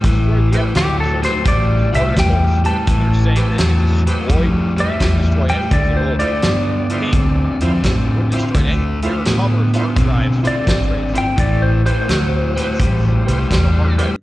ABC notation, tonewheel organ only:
X:1
M:4/4
L:1/16
Q:"Swing" 1/4=85
K:Am
V:1 name="Tonewheel organ"
z2 [GBc] z3 [GBc] z3 [GBc] z3 [GBc] z | z2 [GBc] z3 [GBc] z3 [GBc] z3 [GBc] z | z2 [EFc] z3 [EFc] z3 [EFc] z3 [EFc] z | z2 [EFc] z3 [EFc] z3 [EFc] z3 [EFc] z |
z2 [GBc] z3 [GBc] z3 [GBc] z3 [GBc] z |]